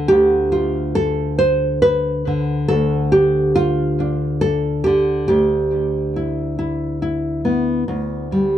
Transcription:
nylon-string guitar
Already playing: D2 D3 G3 A4
0.08 D2 G4
0.52 F4
0.95 A4
1.39 C5
1.82 B4
2.27 D3
2.68 D2 A4
3.12 G4
3.56 F4
4.00 D4
4.41 A4
4.84 D3 G4
5.28 D2 G4
6.16 E4
6.59 E4
7.02 E4
7.45 B3
7.88 D2
8.32 G3

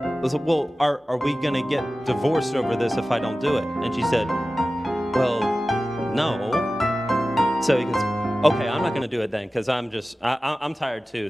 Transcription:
grand piano
0.03 F3 C4 G#4 C5 F5
1.21 C3 C5 C6
1.50 G3 C4 D#4
1.78 B2 G4 G5
2.07 G3 D4 F4 G#4 G#5
2.35 C3 G4 G5
2.62 G3 C4 D#4 F4 F5
2.91 G3 C4 D#4 G4 G5
3.19 G3 C4 D#4 D#5
3.46 F2 C5 C6
3.76 G#3 C4 F4
4.02 E2 A#4 A#5
4.29 G3 C4 G4 C5 C6
4.57 F2 A#4 A#5
4.85 G#3 C4 F4 G#4 G#5
5.14 G#3 C4 F4 C5 C6
5.42 G#3 C4 F4 G#4 G#5
5.69 A#2 G4 G5
5.98 A#3 C#4 G4
6.26 B2
6.53 G3 D4 F4 D5 D6
6.80 A#2 E5 E6
7.09 G3 C4 E4 C5 C6
7.37 G3 C4 E4 A#4 A#5
7.67 G3 C4 E4
7.94 G#2 C5 C6
8.24 G#3 C4 F4
8.50 A#2 G4 G5
8.78 G3 C#4 F4 A#4 A#5

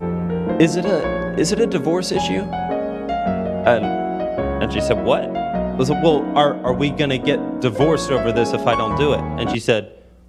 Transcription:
grand piano
Already playing: F2 A4
0.30 A#4
0.46 F#3 A3 D#4 F4 C5
0.84 C#5
1.02 A#1 C#5
1.56 G#3 A#3 C#4
2.14 F1 G#5
2.53 F#5
2.69 G#3 A#3 C#4 D#5
3.09 F5
3.25 F#2 A#3 E5
3.45 D#5
3.64 E5
3.81 F#3 A#3 E4 F#5
4.20 D#5
4.37 C#2 C#3 C#5
4.78 D#5
4.95 F#3 A#3 E4 E5
5.35 F5
5.53 B1 D#5
5.92 F#5
6.10 A#3 B3 C#4 D#4
6.67 F#1
7.22 A#3 B3 C#4 D#4
7.75 A#1 C5
7.80 C#5
8.17 E5
8.34 G#3 A#3 C#4 G#5
8.73 C#6
8.90 D#2 B5
9.44 G3 B3 C#4 D#4 F#5

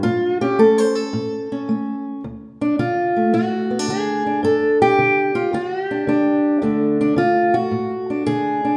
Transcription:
steel-string acoustic guitar
0.03 A2 F4
0.41 C#4 G4
0.59 A3 A4
0.78 C5
0.95 A4
1.13 A2
1.52 C#4
1.69 A3
2.24 D2
2.61 D4
2.79 D3 F4
3.16 A3
3.33 A2 F#4
3.70 B3
3.79 D4
3.88 D3 G#4
4.26 D4
4.43 G2 A4
4.82 G4
4.99 D3
5.35 F4
5.53 D3 F#4
5.84 G4
5.91 D4
6.07 D3 D4
6.62 D2 D3 A3 D4
7.01 D4
7.16 D3 F4
7.54 F#4
7.71 A2
8.10 D4
8.26 D3 G#4
8.65 D4

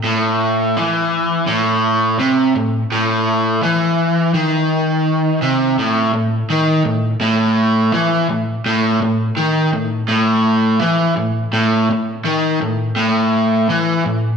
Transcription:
overdriven electric guitar
0.05 A2
0.77 E3
1.48 A2
2.19 C3
2.56 A2
2.92 A2
3.63 E3
4.35 D#3
5.42 C3
5.79 A2
6.14 A2
6.50 D#3
6.85 A2
7.21 A2
7.94 E3
8.30 A2
8.66 A2
9.01 A2
9.37 D#3
9.74 A2
10.09 A2
10.81 E3
11.17 A2
11.53 A2
11.90 A2
12.25 D#3
12.62 A2
12.96 A2
13.70 E3
14.06 A2

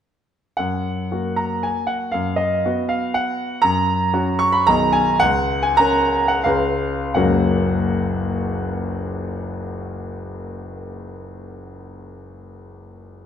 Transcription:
grand piano
0.57 F#2 F#5
1.11 A#3 F#4
1.36 A#5
1.63 G#5
1.87 F#5
2.12 F#2 F5
2.36 D#5
2.65 B3 F#4
2.89 F5
3.14 F#5
3.62 F#2 A#5
4.13 C#4 F#4
4.39 C#6
4.52 B5
4.67 B1 D#3 D#4 G#4 A#5
4.92 G#5
5.20 C#2 F#5
5.63 G#5
5.77 C#4 A#4 A#5
6.28 F#5
6.44 C#2 G#3 C#4 B4 F5
7.14 F#1 C#2 F#3 A#3 C#4 F#4 F#5

